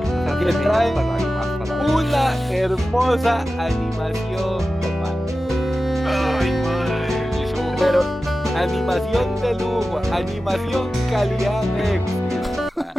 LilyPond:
<<
  \new Staff \with { instrumentName = "String section" } { \time 4/4 \key g \major \tempo 4 = 132 r1 | r1 | r1 | r1 |
r1 | r1 | <d' a' b' fis''>1 | }
  \new Staff \with { instrumentName = "Nylon-string guitar" } { \time 4/4 \key g \major << { <g d' fis'>4 <g d' fis'>4 r8 <g d' fis'>4. | <a d' f'>4. r8 <bis d' gis'>8 r8 <bis d' gis'>8 <g' b'>8~ | <g' b'>4 <c' g' b'>4 r8 <c' g' b'>4. | <c' fis' b'>4. r8 <c' fis' b'>4 <c' fis' b'>8 <b fis' a'>8~ |
<b fis' a'>4 <b fis' a'>4. <b fis' a'>4. | <b fis' a'>8 r8 <b fis' a'>8 r8 <e ais cis'>4 r8 <a d' fis'>8~ | <a d' fis'>4 r8 <fis a d'>4. <fis a d'>4 | } \\ { e2 b,2 | b,2 e2 | a2 e2 | d2 a,2 |
g2 d2 | r2 fis,2 | b,2 fis,2 | } >> }
  \new Staff \with { instrumentName = "Tenor saxophone" } { \time 4/4 \key g \major b8 d'8 d'8 e'4 d'4 d'8~ | d'8 b4 r4 bis4 b8~ | b8 a4 g2 c'8~ | c'2. a8 a8~ |
a8 b8 d'4 d'8 b4 a8 | g8 fis2~ fis8 ais8 b8~ | b8 a4 a4 b4 d'8 | }
  \new Staff \with { instrumentName = "Fingered electric bass" } { \clef bass \time 4/4 \key g \major e,,2 b,,2 | b,,2 e,2 | a,,2 e,2 | d,2 a,,2 |
g,,2 d,2 | g,,2 fis,,2 | b,,2 fis,8 fis,8 r4 | }
  \new DrumStaff \with { instrumentName = "Drums" } \drummode { \time 4/4 <bd sn>8 sn8 <ss sn>8 <bd sn>8 <bd sn>8 <ss sn>8 sn8 <bd sn>8 | <bd ss sn>8 sn8 sn8 <bd sn>8 <bd ss sn>8 sn8 sn8 <bd ss sn>8 | <bd sn>8 sn8 <ss sn>8 <bd sn>8 <bd sn>8 <ss sn>8 sn8 <bd sn>8 | <bd ss sn>8 sn8 sn8 <bd sn>8 <bd ss sn>8 sn8 sn8 <bd ss sn>8 |
<bd sn>8 sn8 <ss sn>8 <bd sn>8 <bd sn>8 <ss sn>8 sn8 <bd sn>8 | <bd ss sn>8 sn8 sn8 <bd sn>8 <bd ss sn>8 sn8 sn8 <bd ss sn>8 | <cymc bd sn>8 sn8 <ss sn>8 <bd sn>8 <bd sn>8 <ss sn>8 sn8 <bd sn>8 | }
>>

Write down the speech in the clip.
O sea, que traen hasta la, hasta la verga. Una hermosa animación, papá. Ay, mae, mis ojos. Pero animación de lujo, animación calidad Netflix, papá.